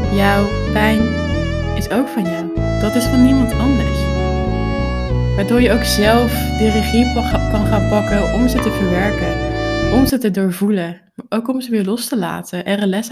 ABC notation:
X:1
M:4/4
L:1/16
Q:1/4=95
K:A
V:1 name="Violin"
c4 d8- d2 e2 | e6 c6 c4 | B4 d4 f6 e2 | e6 d6 d4 |]
V:2 name="Steel-string acoustic guitar"
=G,2 A,2 D2 A2 E,2 ^G2 E2 G2 | A,,2 C2 A,2 C2 F,2 F2 C2 B,,2 | B,,2 D2 B,2 D2 F,2 F2 D2 F2 | A,,2 D2 A,2 D2 E,2 F2 D2 F2 |]
V:3 name="Fingered electric bass" clef=bass
=G,,,3 G,,, D,,2 E,,2 E,,,4 z4 | A,,,2 z A,,,3 C,,6 A,,,2 B,,,2 | B,,,2 z B,,,3 D,,8 G,,,2 | A,,,2 z A,,,3 B,,,6 A,,,2 E,,,2 |]